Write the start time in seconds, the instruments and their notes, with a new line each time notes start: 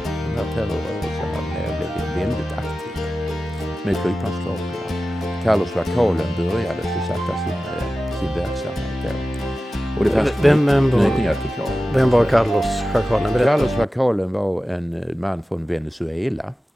0.04 fingered electric bass D#2, steel-string acoustic guitar D#3 G3 A#3 D#4 A#4, upright piano D#4 G4 A#4
0.37 steel-string acoustic guitar G3 A#3 D#4 A#4, upright piano D#4 G4 C5, overdriven electric guitar G4
0.69 steel-string acoustic guitar G3 A#3 D#4 A#4, upright piano D#4 G4 A#4
0.85 steel-string acoustic guitar A#3 D#4 A#4
1.02 fingered electric bass D#2, steel-string acoustic guitar D#3 G3 A#3 D#4 A#4, clean electric guitar G5
1.19 clean electric guitar A5
1.34 steel-string acoustic guitar G3 A#3 D#4 A#4, upright piano D#4 G4 C5, clean electric guitar C6
1.51 clean electric guitar G5
1.65 steel-string acoustic guitar G3 A#3 D#4 A#4, upright piano D#4 G4 A#4, overdriven electric guitar G4, clean electric guitar D#5
1.82 steel-string acoustic guitar A#3 D#4 A#4, clean electric guitar F5
1.98 fingered electric bass D#2, steel-string acoustic guitar D#3 G3 A#3 D#4 A#4, clean electric guitar G5
2.18 clean electric guitar D#5
2.30 steel-string acoustic guitar G3 A#3 D#4 A#4, upright piano D#4 G4 C5, overdriven electric guitar G4, clean electric guitar C5
2.62 steel-string acoustic guitar G3 A#3 D#4 A#4, upright piano D#4 G4 A#4, clean electric guitar A#4
2.80 steel-string acoustic guitar A#3 D#4 A#4
2.95 fingered electric bass D#2, steel-string acoustic guitar D#3 G3 A#3 D#4 A#4
3.27 steel-string acoustic guitar G3 A#3 D#4 A#4, upright piano D#4 G4 A4
3.59 steel-string acoustic guitar G3 A#3 D#4 A#4, upright piano D#4 G4 A#4, overdriven electric guitar G4
3.77 steel-string acoustic guitar A#3 D#4 A#4
3.92 fingered electric bass F2, overdriven electric guitar F2, steel-string acoustic guitar F3 C4 F4 A4, upright piano F4 A4 C5
4.25 steel-string acoustic guitar F3 C4 F4 A4, upright piano F4 A4 C5
4.56 steel-string acoustic guitar F3 C4 F4 A4, upright piano F4 A4 C5
4.73 steel-string acoustic guitar C4 F4 A4
4.88 fingered electric bass F2, steel-string acoustic guitar F3 C4 F4 A4, overdriven electric guitar A3
5.21 steel-string acoustic guitar F3 C4 F4 A4, upright piano F4 A4 C5
5.53 steel-string acoustic guitar F3 C4 F4 A4, upright piano F4 A4 C5
5.69 steel-string acoustic guitar C4 F4 A4
5.85 overdriven electric guitar F2, fingered electric bass F2, steel-string acoustic guitar F3 C4 F4 A4
6.17 steel-string acoustic guitar F3 C4 F4 A4, upright piano F4 A4 D5
6.49 steel-string acoustic guitar F3 C4 F4 A4, upright piano F4 A4 C5
6.66 steel-string acoustic guitar C4 F4 A4
6.82 fingered electric bass F2, steel-string acoustic guitar F3 C4 F4 A4, overdriven electric guitar A3, clean electric guitar G5
7.00 clean electric guitar A5
7.14 steel-string acoustic guitar F3 C4 F4 A4, upright piano F4 A4 C5, clean electric guitar C6
7.33 clean electric guitar G5
7.45 steel-string acoustic guitar F3 C4 F4, upright piano F4 A4 D5, clean electric guitar D#5
7.50 steel-string acoustic guitar A4
7.63 steel-string acoustic guitar C4 F4 A4, clean electric guitar F5
7.78 fingered electric bass C2, steel-string acoustic guitar C3 G3 C4 E4 G4, upright piano E4 G4 C5, clean electric guitar G5
7.96 clean electric guitar D#5
8.11 steel-string acoustic guitar G3 C4 E4 G4, upright piano E4 G4 C5, clean electric guitar C5
8.44 steel-string acoustic guitar G3 C4 E4 G4, upright piano E4 G4 C5, clean electric guitar C5
8.61 steel-string acoustic guitar C4 E4 G4
8.76 fingered electric bass C2, steel-string acoustic guitar C3 G3 C4 E4 G4
9.08 steel-string acoustic guitar G3 C4 E4 G4, upright piano E4 G4 C5
9.39 steel-string acoustic guitar G3 C4 E4 G4, upright piano E4 G4
9.43 upright piano C5
9.56 steel-string acoustic guitar C4 E4 G4
9.72 fingered electric bass C2, steel-string acoustic guitar C3 G3 C4 E4 G4
10.05 steel-string acoustic guitar G3 C4 E4 G4, upright piano E4 G4 D5
10.37 steel-string acoustic guitar G3 C4 E4 G4, upright piano E4 G4 C5
10.53 steel-string acoustic guitar C4 E4 G4
10.69 fingered electric bass C2, steel-string acoustic guitar C3 G3 C4 E4 G4
11.01 steel-string acoustic guitar G3 C4 E4 G4, upright piano E4 G4, clean electric guitar G5
11.05 upright piano C5
11.32 steel-string acoustic guitar G3 C4 E4 G4, upright piano E4 G4
11.37 upright piano C5
11.49 steel-string acoustic guitar C4 E4 G4
11.65 fingered electric bass G1, steel-string acoustic guitar G2 D3 G3 A#3 D4 G4, upright piano D4 G4 A#4
11.99 steel-string acoustic guitar G3 A#3 D4 G4, upright piano D4 G4
12.03 upright piano C5
12.31 steel-string acoustic guitar G3 A#3 D4 G4, upright piano D4 G4 A#4
12.46 steel-string acoustic guitar G3 A#3 D4 G4, clean electric guitar F5
12.62 fingered electric bass G1, steel-string acoustic guitar G2 D3 G3 A#3 D4 G4
12.81 clean electric guitar G5
12.94 steel-string acoustic guitar G3 A#3 D4 G4, upright piano D4 G4 A#4
13.12 clean electric guitar F5
13.27 steel-string acoustic guitar G3 A#3 D4 G4, upright piano D4 G4 A#4
13.41 steel-string acoustic guitar G3 A#3 D4 G4, clean electric guitar D5
13.58 fingered electric bass G1, steel-string acoustic guitar G2 D3 G3 A#3 D4 G4